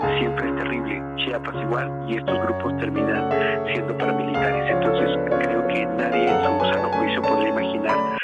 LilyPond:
<<
  \new Staff \with { instrumentName = "Grand piano" } { \time 6/8 \key fis \minor \tempo 4. = 59 <gis' eis'' gis''>2~ <gis' eis'' gis''>8 r8 | <fis' cis''>4 <fis' d''>16 <a' fis''>16 <gis' e''>4 <a' fis''>8 | <gis' eis''>16 <fis' d''>16 <eis' cis''>16 <cis' a'>16 <d' b'>8 <eis' cis''>4~ <eis' cis''>16 <gis' eis''>16 | <a' fis''>16 <cis'' a''>16 <b' gis''>16 <cis'' a''>16 <b' gis''>8 <cis'' a''>4 <d'' b''>8 | }
  \new Staff \with { instrumentName = "Grand piano" } { \time 6/8 \key fis \minor cis,8 <cis cis' eis'>4. <cis cis' eis'>4 | fis,8 <cis cis'>8 <a cis'>8 <a cis'>8 <cis cis'>8 <a cis'>8 | cis,8 <eis cis'>8 <b cis'>8 <b cis'>8 <eis cis'>8 <b cis'>8 | fis,8 <fis cis'>8 <a cis'>8 <a cis'>8 <fis cis'>8 <a cis'>8 | }
>>